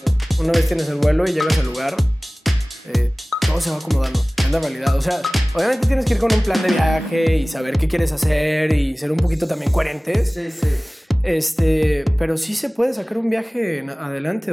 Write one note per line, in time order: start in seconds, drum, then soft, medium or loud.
0.07 kick loud
0.07 closed hi-hat medium
0.21 clap soft
0.31 kick medium
0.31 open hi-hat loud
0.45 closed hi-hat soft
0.55 kick loud
0.55 clap loud
0.55 closed hi-hat medium
0.69 closed hi-hat soft
0.79 open hi-hat medium
1.03 kick loud
1.03 closed hi-hat medium
1.27 open hi-hat loud
1.41 clap soft
1.41 high woodblock medium
1.51 kick loud
1.51 clap loud
1.51 closed hi-hat medium
1.65 closed hi-hat soft
1.75 open hi-hat medium
1.89 closed hi-hat medium
1.99 kick loud
1.99 closed hi-hat medium
2.23 open hi-hat medium
2.37 closed hi-hat soft
2.47 kick loud
2.47 clap loud
2.47 closed hi-hat medium
2.61 closed hi-hat medium
2.71 open hi-hat medium
2.95 kick loud
2.95 closed hi-hat medium
3.19 open hi-hat medium
3.33 high woodblock medium
3.43 kick loud
3.43 clap loud
3.43 closed hi-hat medium
3.57 closed hi-hat soft
3.67 open hi-hat medium
3.81 closed hi-hat medium
3.91 kick loud
3.91 closed hi-hat medium
4.05 clap soft
4.15 kick medium
4.15 open hi-hat loud
4.29 closed hi-hat soft
4.39 kick loud
4.39 clap loud
4.39 closed hi-hat medium
4.53 closed hi-hat medium
4.63 open hi-hat medium
4.87 kick loud
4.87 closed hi-hat medium
4.87 high woodblock medium
5.01 closed hi-hat soft
5.11 open hi-hat loud
5.25 clap soft
5.25 closed hi-hat soft
5.25 high woodblock medium
5.35 kick loud
5.35 clap loud
5.35 closed hi-hat medium
5.49 closed hi-hat soft
5.59 open hi-hat medium
5.73 closed hi-hat medium
5.83 kick loud
5.83 closed hi-hat medium
6.07 kick medium
6.07 open hi-hat loud
6.21 closed hi-hat soft
6.31 kick loud
6.31 clap loud
6.31 closed hi-hat medium
6.45 closed hi-hat medium
6.55 snare medium
6.55 open hi-hat medium
6.69 snare medium
6.79 kick loud
7.27 kick loud
7.75 kick loud
7.99 kick medium
8.23 kick loud
8.71 kick loud
9.19 kick loud
9.67 kick loud
10.15 kick loud
10.63 kick loud
11.11 kick loud
11.59 kick loud
11.83 kick medium
12.07 kick loud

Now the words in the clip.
Una vez tienes el vuelo y llegas al lugar, eh, todo se va acomodando. Es la realidad. O sea, obviamente tienes que ir con un plan de viaje y saber qué quieres hacer y ser un poquito también coherentes. Sí, sí. Este, pero sí se puede sacar un viaje adelante.